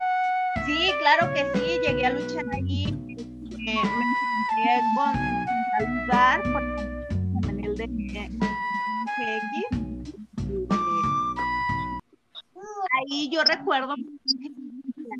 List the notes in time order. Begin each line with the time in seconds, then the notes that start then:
Already playing: F#5
0.24 closed hi-hat
0.56 B1 E5, kick, closed hi-hat
0.89 D5, closed hi-hat
1.21 B1 C#5, closed hi-hat
1.54 B4, snare, closed hi-hat
1.87 B1, kick, closed hi-hat
2.20 snare, closed hi-hat
2.52 F#2, kick, closed hi-hat
2.85 B1, kick, closed hi-hat
3.18 closed hi-hat
3.51 closed hi-hat
3.76 C#6
3.83 B5, snare, closed hi-hat
4.16 closed hi-hat
4.49 A5, closed hi-hat
4.82 closed hi-hat
5.14 B1 G#5, kick, closed hi-hat
5.47 F#5, closed hi-hat
5.79 B1 E5, closed hi-hat
6.12 D5, snare, closed hi-hat
6.45 B1, kick, closed hi-hat
6.78 closed hi-hat
7.10 F#2, kick, closed hi-hat
7.43 B1, kick, closed hi-hat
7.76 closed hi-hat
8.09 closed hi-hat
8.41 B5, snare, closed hi-hat
8.74 closed hi-hat
9.06 G#5, closed hi-hat
9.40 closed hi-hat
9.72 B1, kick, closed hi-hat
10.05 closed hi-hat
10.38 B1, closed hi-hat
10.70 D6, snare, closed hi-hat
11.03 B1, kick, closed hi-hat
11.36 B5, closed hi-hat
11.69 B1, kick, closed hi-hat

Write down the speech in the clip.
Sí, claro que sí, llegué a luchar ahí, me, me enfrenté con lugar por el de NGX. Ahí yo recuerdo,